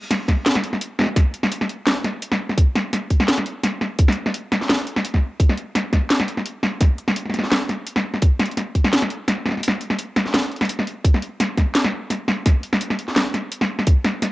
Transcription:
0.11 snare, closed hi-hat
0.28 kick, snare, closed hi-hat
0.46 snare, closed hi-hat
0.55 snare
0.64 closed hi-hat
0.73 snare
0.81 closed hi-hat
0.99 snare
1.01 snare
1.04 snare
1.06 snare
1.16 kick, snare, closed hi-hat
1.34 closed hi-hat
1.43 snare
1.52 closed hi-hat
1.61 snare
1.69 closed hi-hat
1.87 snare, closed hi-hat
2.04 snare, closed hi-hat
2.22 closed hi-hat
2.32 snare
2.49 snare
2.57 kick, closed hi-hat
2.75 snare, closed hi-hat
2.93 snare, closed hi-hat
3.10 kick, closed hi-hat
3.20 snare
3.28 snare, closed hi-hat
3.38 snare
3.46 closed hi-hat
3.63 snare, closed hi-hat
3.81 snare
3.99 kick, closed hi-hat
4.08 snare
4.12 closed hi-hat
4.26 snare
4.34 closed hi-hat
4.52 snare, closed hi-hat
4.61 snare
4.70 snare, closed hi-hat
4.87 closed hi-hat
4.96 snare
5.05 closed hi-hat
5.14 kick, snare
5.40 kick, closed hi-hat
5.49 snare
5.58 closed hi-hat
5.75 snare, closed hi-hat
5.93 kick, snare, closed hi-hat
6.10 snare, closed hi-hat
6.20 snare
6.28 closed hi-hat
6.37 snare
6.46 closed hi-hat
6.63 snare
6.81 kick, snare, closed hi-hat
6.98 closed hi-hat
7.08 snare
7.16 closed hi-hat
7.25 snare
7.30 snare
7.34 snare, closed hi-hat
7.39 snare
7.44 snare
7.52 snare, closed hi-hat
7.69 snare, closed hi-hat
7.87 closed hi-hat
7.96 snare
8.14 snare
8.22 kick, closed hi-hat
8.40 snare, closed hi-hat
8.46 closed hi-hat
8.51 closed hi-hat
8.57 snare, closed hi-hat
8.75 kick, closed hi-hat
8.85 snare
8.93 snare, closed hi-hat
9.02 snare
9.10 closed hi-hat
9.28 snare, closed hi-hat
9.46 snare
9.49 snare
9.51 snare
9.57 snare
9.60 snare, closed hi-hat
9.68 snare
9.81 closed hi-hat
9.90 snare
9.99 closed hi-hat
10.16 snare, closed hi-hat
10.26 snare
10.34 snare, closed hi-hat
10.52 closed hi-hat
10.56 closed hi-hat
10.61 snare, closed hi-hat
10.65 closed hi-hat
10.69 closed hi-hat
10.79 snare
10.87 closed hi-hat
11.05 kick, closed hi-hat
11.14 snare
11.22 closed hi-hat
11.40 snare, closed hi-hat
11.58 kick, snare, closed hi-hat
11.75 snare, closed hi-hat
11.85 snare
12.10 snare, closed hi-hat
12.28 snare
12.46 kick, snare, closed hi-hat
12.63 closed hi-hat
12.73 snare
12.81 closed hi-hat
12.90 snare
12.99 closed hi-hat
13.08 snare
13.16 snare, closed hi-hat
13.34 snare, closed hi-hat
13.52 closed hi-hat
13.61 snare
13.79 snare
13.87 kick, closed hi-hat
14.05 snare, closed hi-hat
14.22 snare, closed hi-hat

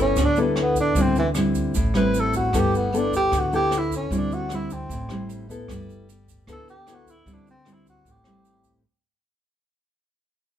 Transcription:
Already playing: G1 G3 B3 E4 A4
0.02 C#4
0.16 D2 D3, kick, cross-stick, closed hi-hat, shaker
0.24 D4
0.36 B3 E4 A4, closed hi-hat, shaker
0.41 G3
0.56 cross-stick, closed hi-hat
0.62 B3
0.75 kick, closed hi-hat, shaker
0.81 D4
0.95 D2 D3 G3 C4 E4, kick, closed hi-hat, shaker
1.02 C4
1.15 E3, closed hi-hat, shaker
1.35 G3 C4 E4, cross-stick, closed hi-hat, shaker
1.55 kick, closed hi-hat, shaker
1.75 A1 A2, kick, closed hi-hat, shaker
1.94 G3 C4 E4 B4, cross-stick, closed hi-hat, shaker
2.14 closed hi-hat, shaker
2.20 A4
2.33 F#4, kick, closed hi-hat, shaker
2.53 G1 G3 B3 E4 A4, kick, cross-stick, closed hi-hat, shaker
2.58 G4
2.73 B3, closed hi-hat, shaker
2.92 B3 E4 A4, closed hi-hat, shaker
2.98 D4
3.12 kick, closed hi-hat, shaker
3.16 G4
3.32 D2 D3, kick, cross-stick, closed hi-hat, shaker
3.38 F#4
3.51 B3 E4 G4 A4, closed hi-hat, shaker
3.71 cross-stick, closed hi-hat, shaker
3.78 E4
3.91 kick, closed hi-hat, shaker
3.96 C#4
4.10 D2 D3 G3 C4 E4, kick, closed hi-hat, shaker
4.18 D4
4.30 F#4, closed hi-hat, shaker
4.49 G3 C4 E4, cross-stick, closed hi-hat, shaker
4.56 E4
4.70 C4, kick, closed hi-hat, shaker
4.89 A1 A2, kick, closed hi-hat, shaker
5.09 G3 C4 E4, cross-stick, closed hi-hat, shaker
5.29 closed hi-hat, shaker
5.48 B3 E4 A4, kick, closed hi-hat, shaker
5.68 G1 G3, kick, cross-stick, closed hi-hat, shaker
5.89 closed hi-hat, shaker
6.09 closed hi-hat, shaker
6.28 kick, closed hi-hat, shaker
6.47 D2 D3 B3 E4 A4, kick, cross-stick, closed hi-hat, shaker
6.52 A4
6.68 G4, closed hi-hat, shaker
6.87 B3 E4 A4, cross-stick, closed hi-hat, shaker
6.94 F#4
7.06 kick, closed hi-hat, shaker
7.11 E4
7.26 D2 D3 G3 C4 E4, kick, closed hi-hat, shaker
7.33 D4
7.45 closed hi-hat, shaker
7.51 C4
7.65 G3 C4 E4, cross-stick, closed hi-hat, shaker
7.73 E4
7.85 kick, closed hi-hat, shaker
7.90 F#4
8.05 A1 A2, kick, closed hi-hat, shaker
8.11 G4
8.24 G3 C4 E4, cross-stick, closed hi-hat, shaker
8.45 closed hi-hat, shaker
8.64 kick, closed hi-hat, shaker

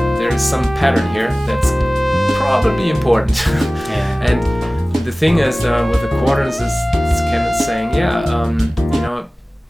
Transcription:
Already playing: C2 C5
0.00 F3 A#3 D#4 F4
0.16 closed hi-hat
0.30 C#2 G4, closed hi-hat
0.48 closed hi-hat
0.63 kick, closed hi-hat
0.81 F2 F3 A#3 D#4 G#4, closed hi-hat
0.96 G#4, snare, closed hi-hat
1.15 closed hi-hat
1.29 C#2, open hi-hat
1.48 C5, closed hi-hat
1.63 C2 F3 A#3 D#4 G4, kick, closed hi-hat
1.81 kick
1.96 closed hi-hat
2.13 G2, snare
2.28 snare, closed hi-hat
2.46 closed hi-hat
2.62 A#1 F3 A#3 D#4 G4, kick, closed hi-hat
2.80 closed hi-hat
2.95 C2, closed hi-hat
3.13 closed hi-hat
3.28 kick, closed hi-hat
3.46 D#2 F3 A#3 D#4 A#4, kick, closed hi-hat
3.61 G4, snare, closed hi-hat
3.79 closed hi-hat
3.94 C2, open hi-hat
4.12 closed hi-hat
4.27 A#1 F3 A#3 D#4 G#4 A#4, kick, closed hi-hat
4.45 kick, closed hi-hat
4.61 closed hi-hat
4.78 F2, closed hi-hat
4.94 snare, closed hi-hat
5.12 closed hi-hat
5.26 G#1 F3 A#3 D#4 G4 C#5, closed hi-hat
5.45 closed hi-hat
5.59 A#1, closed hi-hat
5.78 closed hi-hat
5.94 kick, snare, closed hi-hat
6.11 C#2 F3 A#3 D#4 G#4, closed hi-hat
6.26 D#5, snare, closed hi-hat
6.45 closed hi-hat
6.59 A#1 F5, open hi-hat
6.78 closed hi-hat
6.93 D#2 F3 A#3 D#4 G4, kick, closed hi-hat
7.11 kick
7.27 snare, closed hi-hat
7.44 A#1
7.59 snare, closed hi-hat
7.78 closed hi-hat
7.93 C#2 F3 A#3 D#4 F4, kick, closed hi-hat
8.11 closed hi-hat
8.26 D#2, closed hi-hat
8.44 closed hi-hat
8.59 kick, snare, closed hi-hat
8.77 D#2 F3 A#3 D#4 G4, kick, closed hi-hat
8.91 F4, snare, closed hi-hat

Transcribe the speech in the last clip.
there is some pattern here that's probably important. Yeah. and, and the thing is, uh, with the quadrants, is kind of saying, yeah, um, you know,